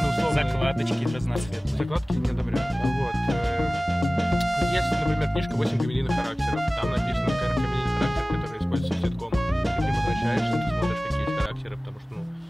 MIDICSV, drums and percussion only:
0, 0, Header, 1, 2, 480
1, 0, Start_track
1, 0, Key_signature, -5, "minor"
1, 0, Tempo, 590551
1, 1827, Time_signature, 4, 2, 24, 8
1, 9312, End_track
2, 0, Start_track
2, 0, Title_t, "Drums"
2, 20, Note_on_c, 9, 36, 70
2, 102, Note_off_c, 9, 36, 0
2, 144, Note_on_c, 9, 42, 53
2, 145, Note_on_c, 9, 38, 74
2, 225, Note_off_c, 9, 42, 0
2, 226, Note_off_c, 9, 38, 0
2, 274, Note_on_c, 9, 42, 50
2, 355, Note_off_c, 9, 42, 0
2, 390, Note_on_c, 9, 42, 71
2, 471, Note_off_c, 9, 42, 0
2, 628, Note_on_c, 9, 46, 67
2, 710, Note_off_c, 9, 46, 0
2, 739, Note_on_c, 9, 38, 74
2, 739, Note_on_c, 9, 42, 58
2, 820, Note_off_c, 9, 42, 0
2, 821, Note_off_c, 9, 38, 0
2, 868, Note_on_c, 9, 38, 29
2, 868, Note_on_c, 9, 42, 73
2, 949, Note_off_c, 9, 42, 0
2, 950, Note_off_c, 9, 38, 0
2, 1108, Note_on_c, 9, 42, 54
2, 1109, Note_on_c, 9, 38, 27
2, 1189, Note_off_c, 9, 42, 0
2, 1190, Note_off_c, 9, 38, 0
2, 1237, Note_on_c, 9, 38, 26
2, 1237, Note_on_c, 9, 42, 51
2, 1318, Note_off_c, 9, 42, 0
2, 1319, Note_off_c, 9, 38, 0
2, 1355, Note_on_c, 9, 42, 72
2, 1436, Note_off_c, 9, 42, 0
2, 1589, Note_on_c, 9, 36, 73
2, 1595, Note_on_c, 9, 42, 56
2, 1670, Note_off_c, 9, 36, 0
2, 1676, Note_off_c, 9, 42, 0
2, 1718, Note_on_c, 9, 42, 54
2, 1799, Note_off_c, 9, 42, 0
2, 1825, Note_on_c, 9, 42, 71
2, 1826, Note_on_c, 9, 36, 91
2, 1906, Note_off_c, 9, 42, 0
2, 1907, Note_off_c, 9, 36, 0
2, 1950, Note_on_c, 9, 36, 71
2, 2031, Note_off_c, 9, 36, 0
2, 2075, Note_on_c, 9, 42, 56
2, 2076, Note_on_c, 9, 38, 73
2, 2156, Note_off_c, 9, 42, 0
2, 2157, Note_off_c, 9, 38, 0
2, 2193, Note_on_c, 9, 42, 52
2, 2194, Note_on_c, 9, 38, 28
2, 2274, Note_off_c, 9, 42, 0
2, 2275, Note_off_c, 9, 38, 0
2, 2314, Note_on_c, 9, 42, 65
2, 2395, Note_off_c, 9, 42, 0
2, 2555, Note_on_c, 9, 42, 50
2, 2636, Note_off_c, 9, 42, 0
2, 2672, Note_on_c, 9, 38, 70
2, 2753, Note_off_c, 9, 38, 0
2, 2792, Note_on_c, 9, 36, 66
2, 2795, Note_on_c, 9, 38, 29
2, 2795, Note_on_c, 9, 42, 61
2, 2873, Note_off_c, 9, 36, 0
2, 2876, Note_off_c, 9, 42, 0
2, 2877, Note_off_c, 9, 38, 0
2, 3033, Note_on_c, 9, 42, 48
2, 3034, Note_on_c, 9, 38, 27
2, 3114, Note_off_c, 9, 42, 0
2, 3115, Note_off_c, 9, 38, 0
2, 3157, Note_on_c, 9, 38, 24
2, 3238, Note_off_c, 9, 38, 0
2, 3269, Note_on_c, 9, 42, 64
2, 3350, Note_off_c, 9, 42, 0
2, 3397, Note_on_c, 9, 38, 71
2, 3478, Note_off_c, 9, 38, 0
2, 3511, Note_on_c, 9, 36, 71
2, 3511, Note_on_c, 9, 42, 49
2, 3592, Note_off_c, 9, 36, 0
2, 3592, Note_off_c, 9, 42, 0
2, 3638, Note_on_c, 9, 42, 53
2, 3719, Note_off_c, 9, 42, 0
2, 3750, Note_on_c, 9, 36, 86
2, 3751, Note_on_c, 9, 42, 69
2, 3832, Note_off_c, 9, 36, 0
2, 3833, Note_off_c, 9, 42, 0
2, 3873, Note_on_c, 9, 36, 66
2, 3954, Note_off_c, 9, 36, 0
2, 3995, Note_on_c, 9, 42, 55
2, 3996, Note_on_c, 9, 38, 72
2, 4076, Note_off_c, 9, 42, 0
2, 4077, Note_off_c, 9, 38, 0
2, 4123, Note_on_c, 9, 42, 47
2, 4124, Note_on_c, 9, 38, 26
2, 4204, Note_off_c, 9, 42, 0
2, 4205, Note_off_c, 9, 38, 0
2, 4238, Note_on_c, 9, 42, 70
2, 4319, Note_off_c, 9, 42, 0
2, 4473, Note_on_c, 9, 46, 66
2, 4555, Note_off_c, 9, 46, 0
2, 4592, Note_on_c, 9, 42, 50
2, 4593, Note_on_c, 9, 38, 73
2, 4674, Note_off_c, 9, 38, 0
2, 4674, Note_off_c, 9, 42, 0
2, 4711, Note_on_c, 9, 42, 71
2, 4792, Note_off_c, 9, 42, 0
2, 4947, Note_on_c, 9, 38, 27
2, 4947, Note_on_c, 9, 42, 51
2, 5028, Note_off_c, 9, 42, 0
2, 5029, Note_off_c, 9, 38, 0
2, 5071, Note_on_c, 9, 42, 55
2, 5072, Note_on_c, 9, 38, 26
2, 5152, Note_off_c, 9, 42, 0
2, 5153, Note_off_c, 9, 38, 0
2, 5191, Note_on_c, 9, 42, 76
2, 5272, Note_off_c, 9, 42, 0
2, 5429, Note_on_c, 9, 36, 72
2, 5429, Note_on_c, 9, 42, 53
2, 5510, Note_off_c, 9, 36, 0
2, 5510, Note_off_c, 9, 42, 0
2, 5544, Note_on_c, 9, 42, 56
2, 5625, Note_off_c, 9, 42, 0
2, 5657, Note_on_c, 9, 42, 72
2, 5658, Note_on_c, 9, 38, 28
2, 5666, Note_on_c, 9, 36, 94
2, 5739, Note_off_c, 9, 38, 0
2, 5739, Note_off_c, 9, 42, 0
2, 5747, Note_off_c, 9, 36, 0
2, 5789, Note_on_c, 9, 36, 71
2, 5870, Note_off_c, 9, 36, 0
2, 5912, Note_on_c, 9, 42, 52
2, 5913, Note_on_c, 9, 38, 76
2, 5994, Note_off_c, 9, 38, 0
2, 5994, Note_off_c, 9, 42, 0
2, 6027, Note_on_c, 9, 42, 51
2, 6109, Note_off_c, 9, 42, 0
2, 6148, Note_on_c, 9, 42, 72
2, 6230, Note_off_c, 9, 42, 0
2, 6398, Note_on_c, 9, 42, 55
2, 6479, Note_off_c, 9, 42, 0
2, 6510, Note_on_c, 9, 38, 72
2, 6592, Note_off_c, 9, 38, 0
2, 6631, Note_on_c, 9, 36, 61
2, 6631, Note_on_c, 9, 42, 72
2, 6712, Note_off_c, 9, 36, 0
2, 6712, Note_off_c, 9, 42, 0
2, 6875, Note_on_c, 9, 42, 55
2, 6957, Note_off_c, 9, 42, 0
2, 7115, Note_on_c, 9, 42, 64
2, 7196, Note_off_c, 9, 42, 0
2, 7240, Note_on_c, 9, 38, 65
2, 7321, Note_off_c, 9, 38, 0
2, 7351, Note_on_c, 9, 36, 73
2, 7354, Note_on_c, 9, 42, 51
2, 7433, Note_off_c, 9, 36, 0
2, 7435, Note_off_c, 9, 42, 0
2, 7473, Note_on_c, 9, 42, 47
2, 7554, Note_off_c, 9, 42, 0
2, 7589, Note_on_c, 9, 42, 65
2, 7590, Note_on_c, 9, 36, 96
2, 7670, Note_off_c, 9, 42, 0
2, 7671, Note_off_c, 9, 36, 0
2, 7713, Note_on_c, 9, 36, 71
2, 7794, Note_off_c, 9, 36, 0
2, 7837, Note_on_c, 9, 42, 49
2, 7838, Note_on_c, 9, 38, 73
2, 7919, Note_off_c, 9, 42, 0
2, 7920, Note_off_c, 9, 38, 0
2, 7961, Note_on_c, 9, 42, 47
2, 7962, Note_on_c, 9, 38, 28
2, 8042, Note_off_c, 9, 42, 0
2, 8043, Note_off_c, 9, 38, 0
2, 8073, Note_on_c, 9, 42, 67
2, 8074, Note_on_c, 9, 38, 29
2, 8154, Note_off_c, 9, 42, 0
2, 8155, Note_off_c, 9, 38, 0
2, 8312, Note_on_c, 9, 46, 63
2, 8393, Note_off_c, 9, 46, 0
2, 8427, Note_on_c, 9, 38, 76
2, 8427, Note_on_c, 9, 42, 52
2, 8508, Note_off_c, 9, 42, 0
2, 8509, Note_off_c, 9, 38, 0
2, 8543, Note_on_c, 9, 42, 70
2, 8624, Note_off_c, 9, 42, 0
2, 8791, Note_on_c, 9, 42, 55
2, 8792, Note_on_c, 9, 38, 28
2, 8873, Note_off_c, 9, 42, 0
2, 8874, Note_off_c, 9, 38, 0
2, 8910, Note_on_c, 9, 42, 45
2, 8992, Note_off_c, 9, 42, 0
2, 9025, Note_on_c, 9, 42, 69
2, 9106, Note_off_c, 9, 42, 0
2, 9266, Note_on_c, 9, 36, 72
2, 9267, Note_on_c, 9, 42, 59
2, 9312, Note_off_c, 9, 36, 0
2, 9312, Note_off_c, 9, 42, 0
2, 9312, End_track
0, 0, End_of_file